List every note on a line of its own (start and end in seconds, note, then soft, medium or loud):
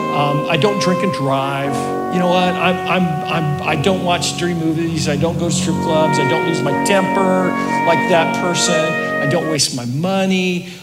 0.00 0.46 D#2 medium
0.00 0.59 C4 medium
0.00 0.61 C5 medium
0.62 1.35 C4 medium
0.62 1.34 C5 medium
1.38 1.50 F3 medium
1.38 1.49 F4 medium
1.63 2.48 F#1 medium
1.63 1.70 F#2 soft
1.63 2.03 C#3 medium
1.63 5.16 F#3 medium
1.63 2.03 A#3 medium
1.63 5.15 F#4 medium
1.71 1.79 F#2 soft
1.80 1.85 F#2 soft
1.87 1.93 F#2 soft
2.02 2.08 F#2 soft
2.10 2.16 F#2 soft
2.17 2.24 F#2 soft
2.25 2.31 F#2 soft
2.33 2.39 F#2 soft
2.41 2.48 F#2 soft
2.49 2.55 F#2 soft
2.56 2.63 F#2 soft
2.64 2.70 F#2 soft
2.71 2.78 F#2 soft
2.87 2.93 F#2 soft
2.94 3.02 F#2 soft
3.03 3.09 F#2 soft
3.10 3.17 F#2 soft
3.18 3.25 F#2 soft
3.26 3.32 F#2 soft
3.33 3.40 F#2 medium
3.41 3.48 F#2 medium
3.49 3.55 F#2 medium
3.56 3.62 F#2 medium
3.63 4.50 C#2 medium
3.63 3.70 F#2 medium
3.63 4.05 C#3 soft
3.63 4.05 A#3 medium
3.71 3.78 F#2 medium
3.79 3.85 F#2 medium
3.87 3.94 F#2 medium
3.95 4.01 F#2 medium
4.02 4.09 F#2 medium
4.10 4.17 F#2 medium
4.18 4.24 F#2 medium
4.26 4.33 F#2 medium
4.34 4.40 F#2 medium
4.41 4.48 F#2 medium
4.49 4.56 F#2 medium
4.57 4.64 F#2 medium
4.65 4.72 F#2 medium
4.73 4.80 F#2 medium
4.81 4.87 F#2 medium
4.88 4.95 F#2 medium
4.96 5.03 F#2 medium
5.04 5.10 F#2 medium
5.12 5.19 F#2 medium
5.20 5.27 F#2 medium
5.28 5.35 F#2 medium
5.36 5.42 F#2 medium
5.43 5.50 F#2 medium
5.51 5.58 F#2 medium
5.59 5.66 F#2 medium
5.69 9.56 F#1 medium
5.69 7.13 F#2 medium
5.69 6.64 C#3 medium
5.69 6.64 A#3 medium
5.69 6.65 F#4 medium
5.69 6.65 A#4 medium
6.68 7.62 C#3 medium
6.68 7.62 A#3 medium
6.68 7.62 C#4 medium
6.68 7.38 A#4 medium
7.41 7.64 C#5 medium
7.66 9.56 C#3 medium
7.66 9.56 A#3 medium
7.66 8.13 D#4 medium
7.66 8.63 A#4 medium
8.16 9.56 C#4 medium
8.66 9.36 D#5 loud
9.41 9.56 C#5 medium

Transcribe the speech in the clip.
Um, I don't drink and drive. You know what? I'm, I'm, I'm, I don't watch dirty movies. I don't go to strip clubs. I don't lose my temper like that person. I don't waste my money.